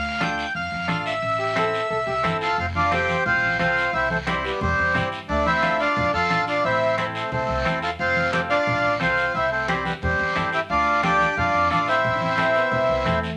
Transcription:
Already playing: upright bass D2, accordion F5
0.21 clean electric guitar D4 F4 A4, accordion G5, high conga, short guiro
0.38 short guiro
0.55 upright bass F2, accordion F5, high conga, long guiro
0.72 upright bass F2
0.88 upright bass A1, clean electric guitar D4 F4 A4, accordion F5, high conga, short guiro
1.06 accordion E5, short guiro
1.22 upright bass A1, high conga, long guiro
1.39 trombone G4
1.56 clean electric guitar C4 E4 A4, trombone A4, high conga, short guiro
1.74 short guiro
1.90 upright bass C2, trombone A4, high conga, long guiro
2.07 upright bass C2, trombone G4
2.24 upright bass G1, clean electric guitar C4 E4 A4, trombone A4, high conga, short guiro
2.41 accordion F4 A4, short guiro
2.58 upright bass F1, accordion C4 F4, high conga, long guiro
2.75 accordion D4 F4, high conga
2.91 clean electric guitar C4 F4 A4, accordion C4 G4, high conga, short guiro
3.09 high conga, short guiro
3.26 upright bass A1, accordion C4 F4, high conga, low conga, long guiro
3.42 upright bass A1
3.59 upright bass C2, clean electric guitar C4 F4 A4, accordion C4 F4, high conga, short guiro
3.77 short guiro
3.93 upright bass C2, accordion C4 E4, high conga, long guiro
4.10 accordion A3 C4, high conga
4.27 accordion G3 C4, clean electric guitar C4 E4 G4, high conga, short guiro
4.44 accordion G3 B3, short guiro
4.61 upright bass E2, accordion G3 C4, high conga, low conga, long guiro
4.78 upright bass E2
4.94 upright bass G2, clean electric guitar C4 E4 G4, high conga, low conga, short guiro
5.12 short guiro
5.29 upright bass D2, accordion A3 D4, high conga, long guiro
5.46 accordion C4 E4, high conga
5.62 clean electric guitar D4 F4 A4, high conga, short guiro
5.80 accordion D4 F4, short guiro
5.96 upright bass F2, high conga, low conga, long guiro
6.13 upright bass F2, accordion F4 A4
6.30 upright bass A1, clean electric guitar D4 F4 A4, high conga, short guiro
6.47 accordion D4 F4, short guiro
6.64 upright bass A1, accordion C4 E4, high conga, long guiro
6.98 clean electric guitar C4 E4 A4, accordion C4 E4, high conga, short guiro
7.14 accordion A3 C4, short guiro
7.32 upright bass C2, accordion A3 C4, high conga, low conga, long guiro
7.49 upright bass C2
7.65 upright bass E2, clean electric guitar C4 E4 A4, high conga, short guiro
7.82 accordion F4 A4, short guiro
7.99 upright bass F1, accordion C4 F4, high conga, long guiro
8.16 high conga
8.32 clean electric guitar C4 F4 A4, accordion C4 G4, high conga, short guiro
8.50 accordion D4 F4, short guiro
8.67 upright bass A1, high conga, low conga, long guiro
8.84 upright bass A1
9.00 upright bass C2, clean electric guitar C4 F4 A4, accordion C4 F4, high conga, short guiro
9.17 short guiro
9.34 upright bass C2, accordion C4 E4, high conga, long guiro
9.51 accordion A3 C4
9.68 accordion G3 C4, clean electric guitar C4 E4 G4, high conga, short guiro
9.85 accordion G3 B3, high conga, short guiro
10.02 upright bass E2, accordion G3 C4, high conga, low conga, long guiro
10.19 upright bass E2
10.36 upright bass G2, clean electric guitar C4 E4 A4, high conga, short guiro
10.53 accordion E4 G4, short guiro
10.69 upright bass D2, accordion D4 F4, high conga, long guiro
11.03 clean electric guitar D4 F4 A4, accordion D4 G4, high conga, short guiro
11.20 high conga, short guiro
11.37 upright bass F2, accordion D4 F4, high conga, low conga, long guiro
11.54 upright bass F2
11.70 upright bass A1, clean electric guitar D4 F4 A4, accordion D4 F4, high conga, short guiro
11.88 accordion C4 E4, short guiro
12.04 upright bass A1, high conga, low conga, long guiro
12.14 trombone D4
12.20 trombone C4, high conga
12.38 clean electric guitar C4 E4 A4, high conga, short guiro
12.55 trombone B3, short guiro
12.72 upright bass C2, high conga, low conga, long guiro
12.89 upright bass C2, trombone B3
13.05 upright bass E2, trombone A3, clean electric guitar C4 E4 A4, high conga, low conga, short guiro
13.23 short guiro

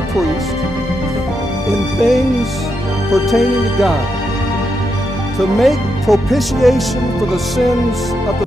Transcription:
Already playing: sub bass E1, ambient pad G3 C4 G4 D5, french horn section A3, violin section G4 D5
0.09 cello section E2, analog synth bass E2, synth arpeggio sound E3, viola section G3 C4, french horn section A#3, violin section A#5
0.23 double bass section E1, cello section E2, analog synth bass E2, trombone section D3 C4, synth arpeggio sound E3, viola section C4, french horn section C4, violin section C6
0.36 cello section E2, analog synth bass E2, synth arpeggio sound C3, viola section C4 D4
0.48 double bass section E1, cello section E2, analog synth bass E2, viola section G3 C4, synth arpeggio sound C4
0.62 cello section E2, analog synth bass E2, synth arpeggio sound C3, viola section C4 D4, taiko high
0.75 double bass section E1, cello section E2, analog synth bass E2, viola section G3 C4, synth arpeggio sound C4, taiko high
0.88 cello section E2, analog synth bass E2, synth arpeggio sound E3, viola section C4, taiko high
1.01 double bass section E1, cello section E2, analog synth bass E2, synth arpeggio sound C3, viola section C4 D4, taiko mid
1.14 analog synth bass E2, cello section E2, synth arpeggio sound E3, viola section G3 C4, taiko low
1.27 double bass section G1, sub bass G1, cello section G2, analog synth bass G2, trombone section D3 A#3, synth arpeggio sound G3, ambient pad G3 A#3 G4 D5, viola section A#3 D4, french horn section D4, violin section G4 A#4 D6, felt piano F5, taiko
1.41 analog synth bass G2, synth arpeggio sound G4, taiko low-mid
1.53 analog synth bass G3, synth arpeggio sound D4
1.66 analog synth bass G2, synth arpeggio sound G3, taiko
1.79 analog synth bass G2, synth arpeggio sound A#3, taiko low-mid
1.92 analog synth bass G2, synth arpeggio sound G3, taiko
2.05 analog synth bass G3, synth arpeggio sound D4
2.18 analog synth bass G2, synth arpeggio sound G4, taiko low-mid
2.31 analog synth bass G2, synth arpeggio sound G3, french horn section D4, violin section D6
2.45 analog synth bass G2
2.57 analog synth bass G2, synth arpeggio sound G3, french horn section D#4, violin section D#6
2.70 analog synth bass G2, synth arpeggio sound A#3, french horn section F4, violin section F6
2.83 analog synth bass G2, trombone section D3 A#3, synth arpeggio sound A#3, french horn section G4, violin section G6
2.97 analog synth bass G2, synth arpeggio sound G3
3.10 analog synth bass G2, synth arpeggio sound G4
3.23 analog synth bass G2, synth arpeggio sound G3, taiko
3.36 analog synth bass G2, synth arpeggio sound G4
3.49 analog synth bass G2, synth arpeggio sound A#3
3.62 analog synth bass G2, synth arpeggio sound G3, taiko
3.75 analog synth bass G2, synth arpeggio sound A#3
3.87 analog synth bass G2, trombone section D3 A#3, synth arpeggio sound G3, french horn section A#3, violin section A#5, felt piano A#5, taiko
4.01 analog synth bass G2, synth arpeggio sound G4, taiko low-mid
4.14 analog synth bass G3, synth arpeggio sound D4
4.27 analog synth bass G2, synth arpeggio sound G3, taiko
4.40 analog synth bass G2, synth arpeggio sound A#3, taiko low-mid
4.53 analog synth bass G2, synth arpeggio sound G3, taiko
4.66 analog synth bass G3, synth arpeggio sound D4
4.80 analog synth bass G2, synth arpeggio sound G4, taiko low-mid
4.92 analog synth bass G2, synth arpeggio sound G3, french horn section D4, violin section D6
5.06 analog synth bass G2
5.19 analog synth bass G2, synth arpeggio sound G3, felt piano G5
5.32 analog synth bass G2, synth arpeggio sound A#3
5.45 analog synth bass G2, trombone section D3 A#3, synth arpeggio sound A#3, french horn section C4, violin section C6
5.58 analog synth bass G2, synth arpeggio sound G3
5.71 analog synth bass G2, synth arpeggio sound G4
5.84 analog synth bass G2, synth arpeggio sound G3, taiko
5.97 analog synth bass G2, french horn section A#3, synth arpeggio sound G4, violin section A#5
6.10 analog synth bass G2, synth arpeggio sound A#3
6.23 analog synth bass G2, synth arpeggio sound G3, french horn section A#3, violin section A#5, taiko
6.36 analog synth bass G2, synth arpeggio sound A#3
6.48 double bass section F1, sub bass F1, analog synth bass F2, cello section F2, trombone section C3 C4, synth arpeggio sound F3, viola section A3 F4, french horn section A3, ambient pad A3 C4 F4 F5, violin section A4 C5 A5, taiko
6.62 analog synth bass F2, synth arpeggio sound F4, taiko low-mid
6.75 analog synth bass F3, synth arpeggio sound C4
6.88 analog synth bass F2, synth arpeggio sound F3, taiko
7.01 analog synth bass F2, synth arpeggio sound A3, taiko low-mid
7.14 analog synth bass F2, synth arpeggio sound F3, taiko
7.27 analog synth bass F3, synth arpeggio sound C4, french horn section D4, felt piano C6, violin section D6
7.40 analog synth bass F2, synth arpeggio sound F4, taiko low-mid
7.53 analog synth bass F2, synth arpeggio sound F3, french horn section C4, violin section C6
7.66 analog synth bass F2
7.79 analog synth bass F2, synth arpeggio sound F3, french horn section A3, violin section A5
7.93 analog synth bass F2, french horn section G3, synth arpeggio sound A3, violin section G5
8.06 analog synth bass F2, trombone section C3 C4, synth arpeggio sound A3, french horn section A3, violin section A5
8.19 analog synth bass F2, synth arpeggio sound F3
8.32 analog synth bass F2, synth arpeggio sound F4, felt piano G5

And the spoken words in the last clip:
priest in things pertaining to God, to make propitiation for the sins of the